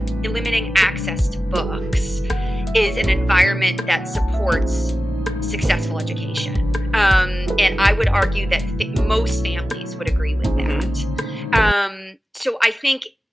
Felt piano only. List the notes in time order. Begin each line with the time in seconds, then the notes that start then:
Already playing: A2 E3 G3 C4 D4 B4
1.54 F#3 E4 G#4 A4
1.58 B4
2.30 F#5
2.67 E5
2.86 C#5
3.02 B2 F#3 C#4 E4 A4 C#5
3.10 D4
3.97 F#5
4.15 A5
4.34 E5
4.51 A#2 F3 C#4 D#4 G#4 C5
5.61 A2 E3 C4 D4 G4
5.65 B4
7.46 F#3 E4 G#4 A4 B4
8.94 B2 F#3 D4 E4 A4
8.98 C#5
10.43 A#2 F3 C#4 D#4 G#4 C5
11.54 A2 E3 C4 D4 G4
11.58 B4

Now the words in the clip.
limiting access to books is an environment that supports successful education. Um, and I would argue that most families would agree with that. Mm-hmm. Um, so I think